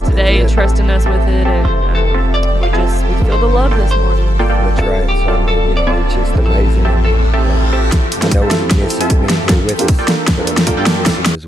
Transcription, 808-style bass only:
0.08 A1
1.65 F1
3.22 G1
4.79 D1
6.35 A1
8.42 F1
9.01 F1
9.99 G1
10.77 G1

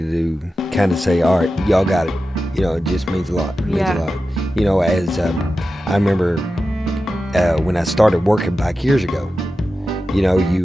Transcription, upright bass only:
1.58 D2
2.08 C2
2.58 D2
2.88 C2
3.09 C2
3.59 D2
4.09 C2
4.59 D2
4.88 E2
5.09 C2
5.58 D2
6.08 A1
6.58 C2
7.09 C2
7.58 D2
8.09 A1
8.59 B1
9.09 F1
9.59 G1
10.09 D2

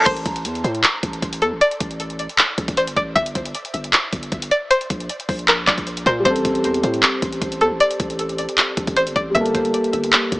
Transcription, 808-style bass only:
0.06 A1
0.26 A1
0.45 E2
0.64 A2
1.03 A1
1.22 A1
1.42 E2
1.52 A1
1.80 A1
2.58 A1
2.68 A1
2.87 G1
2.96 A1
3.16 G1
3.35 G1
3.74 G1
4.13 G1
4.32 G1
4.90 A#1
5.29 A#1
5.67 A#1
6.06 A#2
6.25 A1
6.45 A1
6.64 E2
6.84 A2
7.22 A1
7.42 A1
7.61 E2
7.71 A1
8.00 A1
8.77 A1
8.87 A1
9.07 G1
9.16 A1
9.35 G1
9.55 G1
9.93 G1
10.32 G1

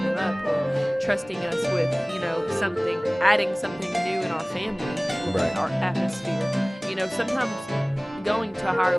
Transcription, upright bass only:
Already playing: A1
0.16 G1
0.45 F#1
0.74 A1
0.91 muted upright bass stroke
1.03 G1
1.20 muted upright bass stroke
1.33 A#1
1.62 C2
1.90 D2
2.19 F2
2.47 G2
2.76 A2
3.05 G2
3.22 muted upright bass stroke
3.33 F2
3.50 muted upright bass stroke
3.62 E2
3.92 D2
4.08 muted upright bass stroke
4.21 A#1
4.50 G1
4.79 B1
5.08 A1
5.37 G1
5.66 C2
5.95 B1
6.23 C2
6.52 D2
6.81 E2
6.98 muted upright bass stroke
7.10 G2
7.39 A2
7.67 C#3
7.97 A2
8.25 F2
8.54 D2
8.71 muted upright bass stroke
8.83 C2

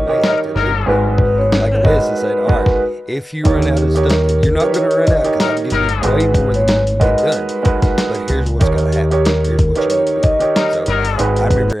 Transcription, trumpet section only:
0.23 G3 D#4 A#4
0.55 F#3 D#4 A#4
5.39 G3 D#4 A#4
5.72 F#3 D#4 A#4
10.55 G3 D#4 A#4
10.88 F#3 D#4 A#4

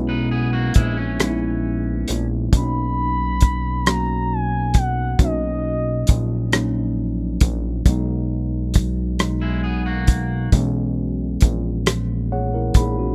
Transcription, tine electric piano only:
Already playing: G#3 B3 C#4 E4
1.19 G#3 B3 C#4 D#4
1.29 E4
2.52 F#3 A#3 C#4
2.56 D4
2.62 D#4
3.85 F#3 A#3 C#4 F#4
5.19 F#3 A#3 C#4 D#4
6.52 F#3 A#3 C#4 D#4
7.86 F#3 G#3 B3 D#4
9.19 B2 F#3 G#3 D#4
10.52 E3 G#3 A#3 C#4
10.61 B3
12.32 G#4 C#5 F#5
12.54 E4 A#4
12.77 D#4 G#4 B5
12.99 C#4 F#4

